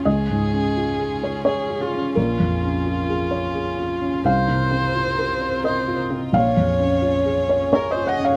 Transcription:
<<
  \new Staff \with { instrumentName = "Violin" } { \time 3/4 \key bes \minor \tempo 4 = 86 aes'2 aes'8 f'8 | f'2. | c''2 c''8 r8 | des''2 bes'16 c''16 ees''16 des''16 | }
  \new Staff \with { instrumentName = "Felt piano" } { \time 3/4 \key bes \minor << { ees''2 des''8 aes'8 | bes'2. | f''2 ees''8 r8 | f''2 des''16 ees''16 ges''16 f''16 | } \\ { \tuplet 3/2 { des,8 aes,8 des'8 f'8 aes'8 des''8 aes'8 f'8 des'8 } | \tuplet 3/2 { bes,,8 f,8 des'8 f'8 aes'8 des''8 aes'8 f'8 des'8 } | \tuplet 3/2 { c,8 c8 c'8 f'8 bes'8 c''8 bes'8 f'8 c'8 } | \tuplet 3/2 { bes,,8 f,8 des'8 f'8 aes'8 des''8 aes'8 f'8 des'8 } | } >> }
  \new Staff \with { instrumentName = "String section" } { \time 3/4 \key bes \minor << { <des' aes'>2.~ | <des' aes'>2. | <c' bes'>2. | <des' aes'>2. | } \\ { f'2.~ | f'2. | f'2.~ | f'2. | } >> }
>>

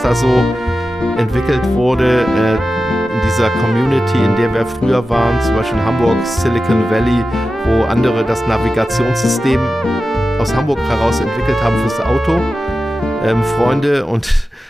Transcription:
<<
  \new Staff \with { instrumentName = "Trumpet" } { \time 2/4 \key f \major \tempo 4 = 95 bes'8. bes'4 a'16 | g'8 r8 e'4 | c''8. c''4 bes'16 | a'4. r8 |
g'8. f'16 e'8 e'8 | f'4. a'16 g'16~ | \key d \minor g'8 f'8 a'8. a'16 | c''8. bes'16 d''8 bes'16 a'16~ |
a'8 g'8 bes'8. c''16 | cis''8. d''16 cis''8 a'16 g'16~ | g'8 f'8 a'8. r16 | }
  \new Staff \with { instrumentName = "Trumpet" } { \time 2/4 \key f \major f'8. f'4 f'16 | c'8 r8 c'4 | a'8. a'4 g'16 | f'4. r8 |
e'8. d'16 c'8 c'8 | c'4. f'16 d'16~ | \key d \minor d'8 d'8 f'8. f'16 | f'8. g'16 bes'8 g'16 d'16~ |
d'8 e'8 g'8. a'16 | a'8. bes'16 a'8 f'16 d'16~ | d'8 d'8 f'8. r16 | }
  \new Staff \with { instrumentName = "Steel-string acoustic guitar" } { \time 2/4 \key f \major r8 <bes d' f'>8 r8 <bes d' f'>8 | r8 <g c' f'>8 r8 <g c' e'>8 | r8 <a c' f'>8 r8 <a c' f'>8 | r8 <g b d'>8 r8 <g b d'>8 |
r8 <g c' e'>8 r8 <g c' e'>8 | r8 <a c' f'>8 r8 <a c' f'>8 | \key d \minor r8 <a d' f'>8 r8 <a d' f'>8 | r8 <bes d' f'>8 r8 <bes d' f'>8 |
r8 <bes d' g'>8 r8 <bes d' g'>8 | r8 <a cis' e'>8 r8 <a cis' e'>8 | r8 <a d' f'>8 r8 <a d' f'>8 | }
  \new Staff \with { instrumentName = "Upright bass" } { \clef bass \time 2/4 \key f \major bes,,4 f,4 | c,4 d,8 e,8 | f,4 f,4 | g,4 d,4 |
c,4 e,4 | f,4 c,4 | \key d \minor d,4 c,4 | bes,,4 f,4 |
g,,4 d,4 | a,,4 cis,4 | d,4 a,,4 | }
>>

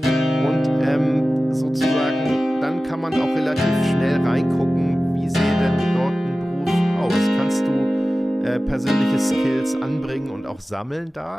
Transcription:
\new Staff \with { instrumentName = "Steel-string acoustic guitar" } { \time 4/4 \key c \phrygian \tempo 4 = 68 <c ees c' ees' g'>2 <c ees c' ees' g'>8 <c' ees' g'>4 <c' ees' g'>8 | <f, c f aes f' g'>2 <f, c f aes f' g'>8 <f aes f' g'>4 <f aes f' g'>8 | <aes c' ees' bes'>2 <aes c' ees' bes'>8 <c' ees' bes'>4. | }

